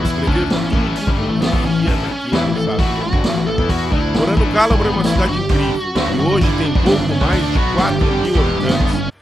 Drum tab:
HH |o---o---o---o---|o---o---o---o---|o---o---o---o---|o---o---o---o---|
SD |----o-------o---|----o-------o---|----o-------o---|----o-------o---|
BD |o-o---o--o---o--|o-------o--o---o|o-o---o--o---o--|o-------o--o---o|

HH |o---o---o---o---|
SD |----o------oo---|
BD |o-o---o--o---o--|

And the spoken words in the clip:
descrever tudo o que via naquele exato momento. Morano Calabro é uma cidade incrível, que hoje tem pouco mais de 4 mil habitantes